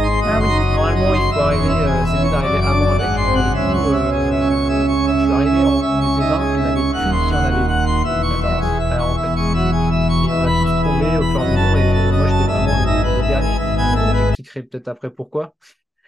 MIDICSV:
0, 0, Header, 1, 2, 480
1, 0, Start_track
1, 0, Key_signature, 4, "minor"
1, 0, Tempo, 553506
1, 1154, Time_signature, 4, 2, 24, 8
1, 2597, Tempo, 566572
1, 4997, Tempo, 556586
1, 8357, Tempo, 549954
1, 12396, End_track
2, 0, Start_track
2, 0, Title_t, "Pipe organ"
2, 0, Program_c, 0, 19
2, 0, Note_on_c, 0, 32, 88
2, 0, Note_on_c, 0, 44, 83
2, 28, Note_on_c, 0, 84, 72
2, 166, Note_off_c, 0, 32, 0
2, 167, Note_off_c, 0, 44, 0
2, 167, Note_off_c, 0, 84, 0
2, 185, Note_on_c, 0, 42, 88
2, 185, Note_on_c, 0, 75, 77
2, 186, Note_on_c, 0, 30, 84
2, 332, Note_off_c, 0, 75, 0
2, 347, Note_on_c, 0, 84, 91
2, 424, Note_on_c, 0, 63, 75
2, 494, Note_off_c, 0, 84, 0
2, 506, Note_on_c, 0, 75, 71
2, 536, Note_off_c, 0, 63, 0
2, 653, Note_off_c, 0, 75, 0
2, 662, Note_on_c, 0, 68, 78
2, 810, Note_off_c, 0, 68, 0
2, 825, Note_on_c, 0, 75, 64
2, 908, Note_on_c, 0, 63, 71
2, 972, Note_off_c, 0, 75, 0
2, 985, Note_on_c, 0, 84, 83
2, 1018, Note_off_c, 0, 63, 0
2, 1119, Note_off_c, 0, 42, 0
2, 1120, Note_off_c, 0, 30, 0
2, 1125, Note_off_c, 0, 84, 0
2, 1145, Note_on_c, 0, 76, 80
2, 1146, Note_on_c, 0, 40, 81
2, 1148, Note_on_c, 0, 28, 84
2, 1291, Note_off_c, 0, 76, 0
2, 1303, Note_on_c, 0, 85, 105
2, 1377, Note_on_c, 0, 61, 60
2, 1450, Note_off_c, 0, 85, 0
2, 1460, Note_on_c, 0, 76, 63
2, 1491, Note_off_c, 0, 61, 0
2, 1608, Note_off_c, 0, 76, 0
2, 1616, Note_on_c, 0, 68, 70
2, 1765, Note_off_c, 0, 68, 0
2, 1782, Note_on_c, 0, 76, 69
2, 1862, Note_on_c, 0, 61, 60
2, 1929, Note_off_c, 0, 76, 0
2, 1937, Note_on_c, 0, 85, 64
2, 1973, Note_off_c, 0, 61, 0
2, 2079, Note_off_c, 0, 40, 0
2, 2080, Note_off_c, 0, 85, 0
2, 2081, Note_off_c, 0, 28, 0
2, 2100, Note_on_c, 0, 74, 67
2, 2101, Note_on_c, 0, 42, 71
2, 2102, Note_on_c, 0, 30, 75
2, 2249, Note_off_c, 0, 74, 0
2, 2260, Note_on_c, 0, 86, 82
2, 2342, Note_on_c, 0, 62, 59
2, 2409, Note_off_c, 0, 86, 0
2, 2428, Note_on_c, 0, 74, 62
2, 2455, Note_off_c, 0, 62, 0
2, 2569, Note_off_c, 0, 74, 0
2, 2576, Note_off_c, 0, 42, 0
2, 2577, Note_off_c, 0, 30, 0
2, 2585, Note_on_c, 0, 32, 82
2, 2588, Note_on_c, 0, 78, 64
2, 2589, Note_on_c, 0, 44, 77
2, 2734, Note_off_c, 0, 78, 0
2, 2742, Note_on_c, 0, 84, 77
2, 2824, Note_on_c, 0, 60, 61
2, 2890, Note_off_c, 0, 84, 0
2, 2899, Note_on_c, 0, 78, 66
2, 2935, Note_off_c, 0, 60, 0
2, 3042, Note_off_c, 0, 78, 0
2, 3055, Note_off_c, 0, 32, 0
2, 3057, Note_off_c, 0, 44, 0
2, 3063, Note_on_c, 0, 37, 63
2, 3065, Note_on_c, 0, 49, 67
2, 3065, Note_on_c, 0, 76, 54
2, 3212, Note_off_c, 0, 76, 0
2, 3224, Note_on_c, 0, 85, 85
2, 3305, Note_on_c, 0, 61, 55
2, 3372, Note_off_c, 0, 85, 0
2, 3380, Note_on_c, 0, 76, 57
2, 3417, Note_off_c, 0, 61, 0
2, 3530, Note_off_c, 0, 76, 0
2, 3545, Note_on_c, 0, 68, 56
2, 3693, Note_off_c, 0, 68, 0
2, 3709, Note_on_c, 0, 76, 56
2, 3790, Note_on_c, 0, 61, 51
2, 3856, Note_off_c, 0, 76, 0
2, 3875, Note_on_c, 0, 85, 54
2, 3901, Note_off_c, 0, 61, 0
2, 4020, Note_off_c, 0, 85, 0
2, 4027, Note_on_c, 0, 56, 51
2, 4032, Note_on_c, 0, 76, 56
2, 4139, Note_off_c, 0, 56, 0
2, 4177, Note_off_c, 0, 76, 0
2, 4197, Note_on_c, 0, 85, 59
2, 4274, Note_on_c, 0, 61, 53
2, 4340, Note_off_c, 0, 85, 0
2, 4356, Note_on_c, 0, 76, 59
2, 4383, Note_off_c, 0, 61, 0
2, 4499, Note_off_c, 0, 76, 0
2, 4518, Note_on_c, 0, 68, 61
2, 4661, Note_off_c, 0, 68, 0
2, 4677, Note_on_c, 0, 76, 46
2, 4757, Note_on_c, 0, 61, 56
2, 4821, Note_off_c, 0, 76, 0
2, 4840, Note_on_c, 0, 85, 60
2, 4865, Note_off_c, 0, 61, 0
2, 4957, Note_off_c, 0, 37, 0
2, 4958, Note_off_c, 0, 49, 0
2, 4974, Note_off_c, 0, 85, 0
2, 4992, Note_on_c, 0, 49, 65
2, 4993, Note_on_c, 0, 76, 56
2, 4994, Note_on_c, 0, 37, 70
2, 5138, Note_off_c, 0, 76, 0
2, 5155, Note_on_c, 0, 85, 87
2, 5299, Note_off_c, 0, 85, 0
2, 5317, Note_on_c, 0, 63, 48
2, 5317, Note_on_c, 0, 76, 64
2, 5454, Note_off_c, 0, 63, 0
2, 5460, Note_off_c, 0, 76, 0
2, 5477, Note_on_c, 0, 68, 56
2, 5620, Note_off_c, 0, 68, 0
2, 5636, Note_on_c, 0, 76, 59
2, 5780, Note_off_c, 0, 76, 0
2, 5795, Note_on_c, 0, 85, 53
2, 5926, Note_off_c, 0, 49, 0
2, 5927, Note_off_c, 0, 37, 0
2, 5932, Note_off_c, 0, 85, 0
2, 5953, Note_on_c, 0, 27, 70
2, 5953, Note_on_c, 0, 78, 63
2, 5955, Note_on_c, 0, 39, 68
2, 6097, Note_off_c, 0, 78, 0
2, 6108, Note_on_c, 0, 84, 74
2, 6254, Note_off_c, 0, 84, 0
2, 6273, Note_on_c, 0, 78, 69
2, 6416, Note_off_c, 0, 78, 0
2, 6436, Note_on_c, 0, 66, 66
2, 6578, Note_off_c, 0, 66, 0
2, 6594, Note_on_c, 0, 78, 54
2, 6737, Note_off_c, 0, 78, 0
2, 6752, Note_on_c, 0, 84, 73
2, 6883, Note_off_c, 0, 27, 0
2, 6884, Note_off_c, 0, 39, 0
2, 6889, Note_off_c, 0, 84, 0
2, 6910, Note_on_c, 0, 40, 72
2, 6915, Note_on_c, 0, 28, 72
2, 6915, Note_on_c, 0, 76, 59
2, 7058, Note_off_c, 0, 76, 0
2, 7064, Note_on_c, 0, 85, 83
2, 7211, Note_off_c, 0, 85, 0
2, 7238, Note_on_c, 0, 76, 64
2, 7379, Note_off_c, 0, 76, 0
2, 7399, Note_on_c, 0, 68, 67
2, 7540, Note_off_c, 0, 68, 0
2, 7555, Note_on_c, 0, 76, 61
2, 7699, Note_off_c, 0, 76, 0
2, 7723, Note_on_c, 0, 85, 54
2, 7864, Note_off_c, 0, 85, 0
2, 7866, Note_off_c, 0, 28, 0
2, 7867, Note_off_c, 0, 40, 0
2, 7883, Note_on_c, 0, 28, 57
2, 7883, Note_on_c, 0, 76, 56
2, 7885, Note_on_c, 0, 40, 60
2, 8024, Note_off_c, 0, 76, 0
2, 8045, Note_on_c, 0, 85, 54
2, 8048, Note_on_c, 0, 56, 60
2, 8185, Note_off_c, 0, 85, 0
2, 8186, Note_off_c, 0, 56, 0
2, 8202, Note_on_c, 0, 76, 59
2, 8203, Note_on_c, 0, 54, 54
2, 8336, Note_off_c, 0, 54, 0
2, 8343, Note_off_c, 0, 76, 0
2, 8356, Note_on_c, 0, 68, 62
2, 8500, Note_off_c, 0, 68, 0
2, 8521, Note_on_c, 0, 76, 54
2, 8664, Note_off_c, 0, 76, 0
2, 8679, Note_on_c, 0, 85, 68
2, 8814, Note_off_c, 0, 28, 0
2, 8815, Note_off_c, 0, 40, 0
2, 8816, Note_off_c, 0, 85, 0
2, 8843, Note_on_c, 0, 28, 70
2, 8843, Note_on_c, 0, 76, 63
2, 8846, Note_on_c, 0, 40, 80
2, 8985, Note_off_c, 0, 76, 0
2, 9001, Note_on_c, 0, 83, 89
2, 9145, Note_off_c, 0, 83, 0
2, 9165, Note_on_c, 0, 76, 57
2, 9308, Note_off_c, 0, 76, 0
2, 9327, Note_on_c, 0, 68, 61
2, 9469, Note_off_c, 0, 68, 0
2, 9483, Note_on_c, 0, 76, 62
2, 9627, Note_off_c, 0, 76, 0
2, 9655, Note_on_c, 0, 83, 59
2, 9777, Note_off_c, 0, 28, 0
2, 9779, Note_off_c, 0, 40, 0
2, 9786, Note_off_c, 0, 83, 0
2, 9800, Note_on_c, 0, 42, 79
2, 9800, Note_on_c, 0, 75, 68
2, 9802, Note_on_c, 0, 30, 80
2, 9944, Note_off_c, 0, 75, 0
2, 9959, Note_on_c, 0, 81, 82
2, 10104, Note_off_c, 0, 81, 0
2, 10120, Note_on_c, 0, 75, 68
2, 10265, Note_off_c, 0, 75, 0
2, 10284, Note_on_c, 0, 69, 71
2, 10428, Note_off_c, 0, 69, 0
2, 10444, Note_on_c, 0, 75, 61
2, 10588, Note_off_c, 0, 75, 0
2, 10604, Note_on_c, 0, 81, 73
2, 10735, Note_off_c, 0, 42, 0
2, 10736, Note_off_c, 0, 30, 0
2, 10741, Note_off_c, 0, 81, 0
2, 10764, Note_on_c, 0, 76, 70
2, 10765, Note_on_c, 0, 44, 78
2, 10767, Note_on_c, 0, 32, 83
2, 10907, Note_off_c, 0, 76, 0
2, 10931, Note_on_c, 0, 80, 95
2, 11070, Note_off_c, 0, 80, 0
2, 11095, Note_on_c, 0, 63, 56
2, 11097, Note_on_c, 0, 76, 71
2, 11225, Note_off_c, 0, 63, 0
2, 11234, Note_off_c, 0, 76, 0
2, 11249, Note_on_c, 0, 71, 72
2, 11389, Note_off_c, 0, 71, 0
2, 11411, Note_on_c, 0, 76, 70
2, 11550, Note_off_c, 0, 76, 0
2, 11573, Note_on_c, 0, 80, 72
2, 11710, Note_off_c, 0, 44, 0
2, 11711, Note_off_c, 0, 80, 0
2, 11712, Note_off_c, 0, 32, 0
2, 11728, Note_on_c, 0, 44, 73
2, 11728, Note_on_c, 0, 76, 73
2, 11729, Note_on_c, 0, 32, 63
2, 11868, Note_off_c, 0, 76, 0
2, 11894, Note_on_c, 0, 80, 67
2, 11895, Note_on_c, 0, 59, 66
2, 12031, Note_off_c, 0, 59, 0
2, 12031, Note_off_c, 0, 80, 0
2, 12050, Note_on_c, 0, 76, 72
2, 12052, Note_on_c, 0, 57, 60
2, 12182, Note_off_c, 0, 57, 0
2, 12188, Note_off_c, 0, 76, 0
2, 12203, Note_on_c, 0, 71, 76
2, 12344, Note_off_c, 0, 71, 0
2, 12366, Note_on_c, 0, 76, 69
2, 12396, Note_off_c, 0, 32, 0
2, 12396, Note_off_c, 0, 44, 0
2, 12396, Note_off_c, 0, 76, 0
2, 12396, End_track
0, 0, End_of_file